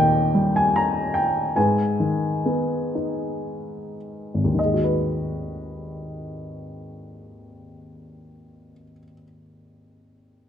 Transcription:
0, 0, Header, 1, 2, 480
1, 0, Start_track
1, 0, Key_signature, 5, "minor"
1, 0, Tempo, 813008
1, 926, Time_signature, 3, 2, 24, 8
1, 926, Tempo, 884956
1, 1406, Tempo, 996678
1, 1886, Tempo, 1145038
1, 2846, Tempo, 1125704
1, 4870, End_track
2, 0, Start_track
2, 0, Title_t, "Upright piano"
2, 0, Program_c, 0, 0
2, 0, Control_c, 0, 64, 127
2, 0, Note_on_c, 0, 39, 49
2, 0, Note_on_c, 0, 46, 37
2, 0, Note_on_c, 0, 51, 41
2, 0, Note_on_c, 0, 67, 45
2, 0, Note_on_c, 0, 75, 60
2, 0, Note_on_c, 0, 79, 64
2, 178, Note_off_c, 0, 67, 0
2, 202, Note_on_c, 0, 55, 38
2, 329, Note_off_c, 0, 79, 0
2, 331, Note_on_c, 0, 80, 57
2, 448, Note_off_c, 0, 80, 0
2, 448, Note_on_c, 0, 82, 57
2, 658, Note_off_c, 0, 46, 0
2, 673, Note_on_c, 0, 79, 57
2, 692, Note_off_c, 0, 82, 0
2, 902, Note_off_c, 0, 39, 0
2, 905, Note_off_c, 0, 55, 0
2, 906, Note_off_c, 0, 51, 0
2, 919, Note_on_c, 0, 71, 37
2, 923, Note_on_c, 0, 80, 51
2, 929, Note_on_c, 0, 44, 40
2, 930, Note_off_c, 0, 79, 0
2, 933, Control_c, 0, 64, 0
2, 935, Note_off_c, 0, 75, 0
2, 1028, Control_c, 0, 64, 127
2, 1160, Note_on_c, 0, 51, 26
2, 1407, Note_on_c, 0, 59, 30
2, 1646, Note_on_c, 0, 63, 28
2, 2098, Note_off_c, 0, 71, 0
2, 2099, Note_off_c, 0, 80, 0
2, 2100, Note_off_c, 0, 51, 0
2, 2260, Note_on_c, 0, 32, 26
2, 2302, Note_on_c, 0, 39, 25
2, 2345, Note_off_c, 0, 59, 0
2, 2345, Note_on_c, 0, 51, 27
2, 2346, Note_off_c, 0, 44, 0
2, 2348, Note_off_c, 0, 63, 0
2, 2363, Note_on_c, 0, 75, 39
2, 2367, Control_c, 0, 64, 0
2, 2385, Note_on_c, 0, 56, 24
2, 2426, Note_on_c, 0, 66, 23
2, 2428, Control_c, 0, 64, 127
2, 2468, Note_on_c, 0, 71, 33
2, 4119, Note_off_c, 0, 32, 0
2, 4162, Note_off_c, 0, 39, 0
2, 4205, Note_off_c, 0, 51, 0
2, 4224, Note_off_c, 0, 75, 0
2, 4246, Note_off_c, 0, 56, 0
2, 4287, Note_off_c, 0, 66, 0
2, 4330, Note_off_c, 0, 71, 0
2, 4870, End_track
0, 0, End_of_file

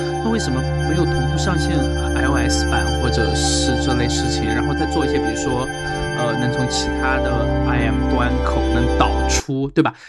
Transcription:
0, 0, Header, 1, 5, 480
1, 0, Start_track
1, 0, Tempo, 500000
1, 9024, End_track
2, 0, Start_track
2, 0, Title_t, "Synth texture"
2, 0, Program_c, 0, 99
2, 0, Note_on_c, 0, 79, 73
2, 9024, Note_off_c, 0, 79, 0
2, 9024, End_track
3, 0, Start_track
3, 0, Title_t, "Ambient pad"
3, 0, Program_c, 1, 92
3, 0, Note_on_c, 1, 50, 77
3, 0, Note_on_c, 1, 62, 69
3, 0, Note_on_c, 1, 65, 58
3, 0, Note_on_c, 1, 72, 62
3, 1295, Note_on_c, 1, 69, 79
3, 5613, Note_off_c, 1, 65, 0
3, 5621, Note_off_c, 1, 50, 0
3, 5628, Note_off_c, 1, 72, 0
3, 5628, Note_on_c, 1, 48, 81
3, 5823, Note_on_c, 1, 60, 83
3, 6560, Note_on_c, 1, 71, 63
3, 7128, Note_on_c, 1, 64, 61
3, 7893, Note_off_c, 1, 69, 0
3, 9024, Note_off_c, 1, 48, 0
3, 9024, Note_off_c, 1, 60, 0
3, 9024, Note_off_c, 1, 62, 0
3, 9024, Note_off_c, 1, 64, 0
3, 9024, Note_off_c, 1, 71, 0
3, 9024, End_track
4, 0, Start_track
4, 0, Title_t, "Harmonium"
4, 0, Program_c, 2, 20
4, 5641, Note_on_c, 2, 62, 58
4, 5648, Note_on_c, 2, 55, 56
4, 9024, Note_off_c, 2, 55, 0
4, 9024, Note_off_c, 2, 62, 0
4, 9024, End_track
5, 0, Start_track
5, 0, Title_t, "Analog synth bass"
5, 0, Program_c, 3, 38
5, 0, Note_on_c, 3, 38, 66
5, 5592, Note_off_c, 3, 38, 0
5, 5640, Note_on_c, 3, 36, 75
5, 9024, Note_off_c, 3, 36, 0
5, 9024, End_track
0, 0, End_of_file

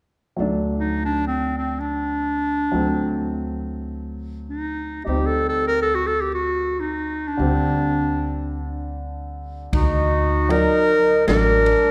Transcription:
0, 0, Header, 1, 6, 480
1, 0, Start_track
1, 0, Tempo, 500000
1, 11429, End_track
2, 0, Start_track
2, 0, Title_t, "Clarinet"
2, 0, Program_c, 0, 71
2, 760, Note_on_c, 0, 63, 73
2, 990, Note_off_c, 0, 63, 0
2, 1009, Note_on_c, 0, 62, 78
2, 1202, Note_off_c, 0, 62, 0
2, 1221, Note_on_c, 0, 60, 72
2, 1494, Note_off_c, 0, 60, 0
2, 1513, Note_on_c, 0, 60, 66
2, 1727, Note_on_c, 0, 62, 75
2, 1742, Note_off_c, 0, 60, 0
2, 3484, Note_off_c, 0, 62, 0
2, 4314, Note_on_c, 0, 63, 68
2, 4806, Note_off_c, 0, 63, 0
2, 4848, Note_on_c, 0, 67, 65
2, 5055, Note_on_c, 0, 69, 75
2, 5069, Note_off_c, 0, 67, 0
2, 5263, Note_off_c, 0, 69, 0
2, 5269, Note_on_c, 0, 69, 78
2, 5429, Note_off_c, 0, 69, 0
2, 5448, Note_on_c, 0, 70, 91
2, 5579, Note_off_c, 0, 70, 0
2, 5588, Note_on_c, 0, 69, 88
2, 5709, Note_on_c, 0, 66, 85
2, 5724, Note_off_c, 0, 69, 0
2, 5828, Note_on_c, 0, 69, 78
2, 5842, Note_off_c, 0, 66, 0
2, 5963, Note_on_c, 0, 67, 69
2, 5978, Note_off_c, 0, 69, 0
2, 6084, Note_off_c, 0, 67, 0
2, 6090, Note_on_c, 0, 66, 77
2, 6525, Note_on_c, 0, 63, 71
2, 6539, Note_off_c, 0, 66, 0
2, 6981, Note_on_c, 0, 62, 80
2, 6996, Note_off_c, 0, 63, 0
2, 8474, Note_off_c, 0, 62, 0
2, 9357, Note_on_c, 0, 66, 77
2, 10089, Note_on_c, 0, 70, 106
2, 10104, Note_off_c, 0, 66, 0
2, 10821, Note_off_c, 0, 70, 0
2, 10827, Note_on_c, 0, 70, 89
2, 11429, Note_off_c, 0, 70, 0
2, 11429, End_track
3, 0, Start_track
3, 0, Title_t, "Accordion"
3, 0, Program_c, 1, 21
3, 9342, Note_on_c, 1, 63, 110
3, 10783, Note_off_c, 1, 63, 0
3, 10830, Note_on_c, 1, 62, 99
3, 11429, Note_off_c, 1, 62, 0
3, 11429, End_track
4, 0, Start_track
4, 0, Title_t, "Upright piano"
4, 0, Program_c, 2, 0
4, 350, Note_on_c, 2, 54, 50
4, 367, Note_on_c, 2, 57, 50
4, 385, Note_on_c, 2, 62, 70
4, 2572, Note_off_c, 2, 54, 0
4, 2581, Note_off_c, 2, 57, 0
4, 2590, Note_off_c, 2, 62, 0
4, 2607, Note_on_c, 2, 54, 52
4, 2628, Note_on_c, 2, 57, 44
4, 2639, Note_on_c, 2, 60, 58
4, 4822, Note_off_c, 2, 54, 0
4, 4832, Note_off_c, 2, 57, 0
4, 4837, Note_off_c, 2, 60, 0
4, 4843, Note_on_c, 2, 63, 50
4, 4861, Note_on_c, 2, 55, 40
4, 4879, Note_on_c, 2, 60, 64
4, 7056, Note_off_c, 2, 63, 0
4, 7065, Note_off_c, 2, 55, 0
4, 7074, Note_off_c, 2, 60, 0
4, 7078, Note_on_c, 2, 50, 54
4, 7097, Note_on_c, 2, 55, 49
4, 7115, Note_on_c, 2, 60, 57
4, 9284, Note_off_c, 2, 50, 0
4, 9294, Note_off_c, 2, 55, 0
4, 9303, Note_off_c, 2, 60, 0
4, 10071, Note_on_c, 2, 54, 58
4, 10093, Note_on_c, 2, 74, 58
4, 10445, Note_off_c, 2, 54, 0
4, 10456, Note_off_c, 2, 74, 0
4, 10823, Note_on_c, 2, 54, 53
4, 10838, Note_on_c, 2, 62, 63
4, 11190, Note_off_c, 2, 54, 0
4, 11198, Note_off_c, 2, 62, 0
4, 11429, End_track
5, 0, Start_track
5, 0, Title_t, "Upright bass"
5, 0, Program_c, 3, 32
5, 375, Note_on_c, 3, 38, 51
5, 2585, Note_off_c, 3, 38, 0
5, 2627, Note_on_c, 3, 38, 56
5, 4832, Note_off_c, 3, 38, 0
5, 4870, Note_on_c, 3, 38, 57
5, 7070, Note_off_c, 3, 38, 0
5, 7098, Note_on_c, 3, 38, 67
5, 9294, Note_off_c, 3, 38, 0
5, 9340, Note_on_c, 3, 38, 72
5, 10228, Note_off_c, 3, 38, 0
5, 10827, Note_on_c, 3, 33, 88
5, 11268, Note_off_c, 3, 33, 0
5, 11429, End_track
6, 0, Start_track
6, 0, Title_t, "Drums"
6, 9340, Note_on_c, 9, 36, 77
6, 9341, Note_on_c, 9, 51, 44
6, 9436, Note_off_c, 9, 36, 0
6, 9437, Note_off_c, 9, 51, 0
6, 10082, Note_on_c, 9, 51, 36
6, 10178, Note_off_c, 9, 51, 0
6, 10825, Note_on_c, 9, 38, 59
6, 10825, Note_on_c, 9, 51, 44
6, 10921, Note_off_c, 9, 38, 0
6, 10921, Note_off_c, 9, 51, 0
6, 11195, Note_on_c, 9, 51, 38
6, 11291, Note_off_c, 9, 51, 0
6, 11429, End_track
0, 0, End_of_file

